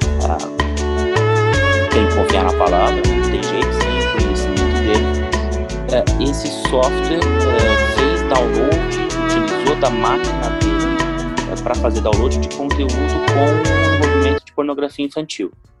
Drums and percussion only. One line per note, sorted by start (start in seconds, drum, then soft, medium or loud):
0.01 kick loud
0.01 closed hi-hat medium
0.01 shaker medium
0.20 shaker medium
0.40 closed hi-hat soft
0.40 shaker medium
0.58 cross-stick loud
0.58 shaker soft
0.77 closed hi-hat medium
0.77 shaker medium
0.97 shaker soft
1.16 cross-stick medium
1.16 closed hi-hat medium
1.16 shaker medium
1.35 shaker soft
1.54 kick medium
1.54 closed hi-hat medium
1.54 shaker medium
1.72 shaker soft
1.91 cross-stick medium
1.91 closed hi-hat medium
1.91 shaker medium
2.10 shaker soft
2.29 cross-stick medium
2.29 closed hi-hat medium
2.29 shaker medium
2.48 shaker medium
2.66 closed hi-hat soft
2.66 shaker soft
2.86 shaker soft
3.04 kick loud
3.04 closed hi-hat medium
3.04 shaker medium
3.23 shaker medium
3.43 closed hi-hat medium
3.43 shaker medium
3.61 cross-stick medium
3.61 shaker medium
3.80 cross-stick medium
3.80 closed hi-hat medium
3.80 shaker medium
4.00 shaker soft
4.18 kick medium
4.18 closed hi-hat medium
4.18 shaker medium
4.38 shaker soft
4.57 kick medium
4.57 closed hi-hat medium
4.57 shaker medium
4.75 shaker soft
4.94 cross-stick medium
4.94 closed hi-hat soft
4.94 shaker medium
5.14 shaker soft
5.32 cross-stick medium
5.32 closed hi-hat medium
5.32 shaker medium
5.52 shaker soft
5.69 closed hi-hat soft
5.69 shaker soft
5.89 shaker medium
6.07 kick loud
6.07 closed hi-hat medium
6.07 shaker medium
6.26 shaker medium
6.45 closed hi-hat medium
6.45 shaker medium
6.64 cross-stick medium
6.64 shaker soft
6.83 closed hi-hat medium
6.83 shaker medium
7.03 shaker soft
7.22 cross-stick medium
7.22 closed hi-hat soft
7.22 shaker medium
7.40 shaker soft
7.59 kick medium
7.59 closed hi-hat medium
7.59 shaker medium
7.77 shaker soft
7.97 cross-stick medium
7.97 closed hi-hat medium
7.97 shaker soft
8.16 shaker soft
8.35 cross-stick medium
8.35 closed hi-hat medium
8.35 shaker medium
8.54 shaker soft
8.72 kick medium
8.72 closed hi-hat soft
8.72 shaker soft
8.92 shaker soft
9.10 closed hi-hat medium
9.10 shaker medium
9.29 shaker medium
9.48 closed hi-hat medium
9.48 shaker medium
9.66 cross-stick medium
9.66 shaker medium
9.85 closed hi-hat medium
9.85 shaker medium
10.05 shaker soft
10.24 closed hi-hat medium
10.24 shaker medium
10.43 shaker medium
10.61 kick medium
10.61 closed hi-hat medium
10.61 shaker medium
10.80 shaker soft
10.99 cross-stick medium
10.99 closed hi-hat soft
10.99 shaker medium
11.18 shaker soft
11.37 cross-stick medium
11.37 closed hi-hat medium
11.37 shaker medium
11.56 shaker soft
11.74 closed hi-hat soft
11.74 shaker soft
11.95 shaker soft
12.13 kick loud
12.13 closed hi-hat medium
12.13 shaker medium
12.31 shaker medium
12.51 closed hi-hat medium
12.51 shaker medium
12.70 cross-stick medium
12.70 shaker soft
12.89 closed hi-hat medium
12.89 shaker medium
13.08 shaker medium
13.28 cross-stick medium
13.28 closed hi-hat medium
13.28 shaker medium
13.46 shaker soft
13.65 kick medium
13.65 closed hi-hat medium
13.65 shaker medium
13.83 shaker soft
14.02 cross-stick medium
14.02 closed hi-hat medium
14.02 shaker medium
14.22 shaker soft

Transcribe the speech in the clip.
uh, tem que confiar na palavra, né, não tem jeito, sem o conhecimento dele, uh, esse software uh, fez download, utilizou da máquina dele uh, para fazer download de conteúdo com envolvimento de pornografia infantil,